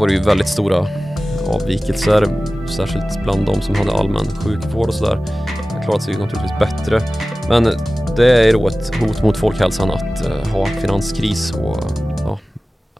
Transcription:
Already playing: synth pluck D3, harp D3 F#3 A3 B3
0.09 808-style bass D2, harp D4, soft synth lead D5, closed hi-hat, open hi-hat
0.16 closed hi-hat
0.23 closed hi-hat
0.30 synth pluck D3, harp D3, clap, closed hi-hat
0.38 cross-stick, closed hi-hat
0.45 closed hi-hat
0.52 synth pluck D3, harp F#3, closed hi-hat
0.74 harp D3
0.95 synth pluck D3, harp A3
1.16 808-style bass E1, analog synth pad B2 G4 E5, synth pluck E3, harp E3, soft synth lead B4, closed hi-hat, crash
1.38 synth pluck E3, harp G3, closed hi-hat
1.45 808-style bass E1, closed hi-hat
1.53 closed hi-hat
1.60 harp B2, synth pluck E3, closed hi-hat
1.71 808-style bass D1
1.81 808-style bass E1, harp E4, soft synth lead C5, closed hi-hat
2.03 synth pluck E3, harp E3, clap, closed hi-hat
2.10 cross-stick, closed hi-hat
2.18 closed hi-hat
2.24 808-style bass E1, synth pluck E3, harp G3, soft synth lead D5, closed hi-hat
2.46 harp E3, closed hi-hat
2.68 synth pluck E3, harp B3, closed hi-hat
2.89 808-style bass E1, synth pluck E3, harp E3, soft synth lead E5, closed hi-hat
3.11 synth pluck E3, harp G3
3.22 808-style bass E1
3.32 synth pluck E3, harp B3, soft synth lead D5, closed hi-hat
3.54 808-style bass E1, harp E4, soft synth lead E5, closed hi-hat
3.76 harp E3, synth pluck E3, clap, closed hi-hat
3.83 cross-stick, closed hi-hat
3.90 closed hi-hat
3.97 808-style bass D1, synth pluck E3, harp G3, closed hi-hat
4.19 harp E3, closed hi-hat
4.24 closed hi-hat
4.30 closed hi-hat
4.35 closed hi-hat
4.40 808-style bass E2, synth pluck E3, harp B3, open hi-hat
4.62 808-style bass D2, harp D3, synth pluck D3, analog synth pad A3 F#4 D5, soft synth lead C5, closed hi-hat
4.84 synth pluck D3, harp F#3, closed hi-hat
4.91 808-style bass D2, closed hi-hat
4.98 closed hi-hat
5.05 synth pluck D3, harp A3, closed hi-hat
5.27 808-style bass D2, harp D4, soft synth lead D5, closed hi-hat
5.48 synth pluck D3, harp D3, clap, closed hi-hat
5.56 cross-stick, closed hi-hat
5.63 closed hi-hat
5.70 808-style bass A2, synth pluck D3, harp F#3, soft synth lead E5, closed hi-hat
5.91 harp D3, closed hi-hat
6.13 synth pluck D3, harp A3, closed hi-hat
6.35 808-style bass D2, harp D3, synth pluck D3, soft synth lead F#5, closed hi-hat
6.56 synth pluck D3, harp F#3
6.67 808-style bass D2
6.77 synth pluck D3, harp A3, soft synth lead E5, closed hi-hat
6.99 808-style bass D2, harp D4, soft synth lead D5, closed hi-hat
7.07 closed hi-hat
7.14 closed hi-hat
7.21 harp D3, synth pluck D3, clap, closed hi-hat
7.28 cross-stick, closed hi-hat
7.35 closed hi-hat
7.43 808-style bass D2, synth pluck D3, harp F#3, closed hi-hat
7.64 harp D3, closed hi-hat
7.71 closed hi-hat
7.79 closed hi-hat
7.86 808-style bass D2, synth pluck D3, harp A3, closed hi-hat, open hi-hat
7.97 closed hi-hat
8.07 808-style bass E1, analog synth pad B2 G4 E5, synth pluck E3, harp E3, soft synth lead B4, closed hi-hat
8.29 synth pluck E3, harp G3, closed hi-hat
8.36 808-style bass E1, closed hi-hat
8.43 closed hi-hat
8.50 harp B2, synth pluck E3, closed hi-hat
8.61 808-style bass D1
8.72 808-style bass E1, harp E4, soft synth lead C5, closed hi-hat
8.94 synth pluck E3, harp E3, clap, closed hi-hat
9.01 cross-stick, closed hi-hat
9.08 closed hi-hat
9.15 808-style bass E1, synth pluck E3, harp G3, soft synth lead D5, closed hi-hat
9.37 harp E3, closed hi-hat
9.58 synth pluck E3, harp B3, closed hi-hat
9.80 808-style bass E1, synth pluck E3, harp E3, soft synth lead E5, closed hi-hat
10.01 synth pluck E3, harp G3
10.12 808-style bass E1
10.23 synth pluck E3, harp B3, soft synth lead D5, closed hi-hat
10.45 808-style bass E1, harp E4, soft synth lead E5, closed hi-hat
10.66 harp E3, synth pluck E3, clap, closed hi-hat
10.74 cross-stick, closed hi-hat
10.81 closed hi-hat
10.88 808-style bass D1, synth pluck E3, harp G3, closed hi-hat
11.10 harp E3, closed hi-hat
11.15 closed hi-hat
11.20 closed hi-hat
11.26 closed hi-hat
11.31 808-style bass E2, synth pluck E3, harp B3, open hi-hat
11.52 808-style bass D2, harp D3, synth pluck D3, analog synth pad A3 F#4 D5, soft synth lead C5, closed hi-hat
11.74 synth pluck D3, harp F#3, closed hi-hat
11.82 808-style bass D2, closed hi-hat
11.89 closed hi-hat
11.96 synth pluck D3, harp A3, closed hi-hat
12.17 808-style bass D2, harp D4, soft synth lead D5, closed hi-hat

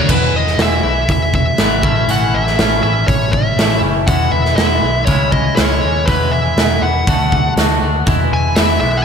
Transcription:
0.08 picked electric bass E1, clean electric guitar E3 G#3 B3 E4, lead electric guitar B4, kick, crash
0.33 picked electric bass E1, lead electric guitar D#5
0.47 snare
0.58 picked electric bass E1, clean electric guitar E3 G#3 B3 E4, snare, open hi-hat
0.62 lead electric guitar E5
0.83 picked electric bass B1, clean electric guitar G#3 B3 E4
1.09 picked electric bass E1, lead electric guitar E5, kick, open hi-hat
1.34 lead electric guitar E5, kick
1.58 picked electric bass G#1, clean electric guitar E3 G#3 B3 E4, snare, open hi-hat
1.83 picked electric bass A1, clean electric guitar A2 E3 A3 C#4 E4, kick
2.08 picked electric bass A1, clean electric guitar A2 E3 A3 C#4 E4, lead electric guitar F#5, open hi-hat
2.34 picked electric bass A1, lead electric guitar E5
2.47 snare
2.58 picked electric bass A1, clean electric guitar E3 A3 C#4 E4, snare, open hi-hat
2.83 picked electric bass A1, clean electric guitar A3 C#4 E4, lead electric guitar E5
3.07 picked electric bass A1, lead electric guitar C#5, kick, open hi-hat
3.33 lead electric guitar E5, kick
3.57 picked electric bass A1, clean electric guitar A2 E3 A3 C#4 E4, snare, open hi-hat
3.82 picked electric bass F#1, clean electric guitar A3 C#4 E4
4.07 picked electric bass E1, clean electric guitar E3 G#3 B3 E4, lead electric guitar F#5, kick, open hi-hat
4.32 picked electric bass E1, lead electric guitar E5
4.45 snare
4.56 picked electric bass E1, clean electric guitar E3 G#3 B3 E4, lead electric guitar E5, snare, open hi-hat
4.82 picked electric bass B1, clean electric guitar G#3 B3 E4
5.06 picked electric bass C#2, clean electric guitar C#3 G#3 C#4 E4, lead electric guitar C#5, kick, open hi-hat
5.32 lead electric guitar D#5, kick
5.56 picked electric bass C#2, clean electric guitar C#3 G#3 C#4 E4, lead electric guitar C#5, snare, open hi-hat
5.81 picked electric bass D#2, clean electric guitar G#3 C#4 E4
6.06 picked electric bass E1, clean electric guitar E3 G#3 B3 E4, lead electric guitar B4, kick, open hi-hat
6.31 picked electric bass E1, lead electric guitar E5
6.57 picked electric bass E1, clean electric guitar E3 G#3 B3 E4, snare, open hi-hat
6.81 picked electric bass E1, clean electric guitar G#3 B3 E4, lead electric guitar F#5
7.07 picked electric bass D2, clean electric guitar D3 A3 D4 F#4, kick, open hi-hat
7.32 kick
7.56 picked electric bass D2, clean electric guitar D3 A3 D4 F#4, snare, open hi-hat
7.81 picked electric bass D2, clean electric guitar A3 D4 F#4
8.06 picked electric bass E1, clean electric guitar E3 G#3 B3 E4, kick, open hi-hat
8.32 picked electric bass E1, lead electric guitar G#5
8.55 picked electric bass E1, clean electric guitar E3 G#3 B3 E4, lead electric guitar E5, snare, open hi-hat
8.80 picked electric bass B1, clean electric guitar G#3 B3 E4, lead electric guitar E5
8.97 lead electric guitar F#5

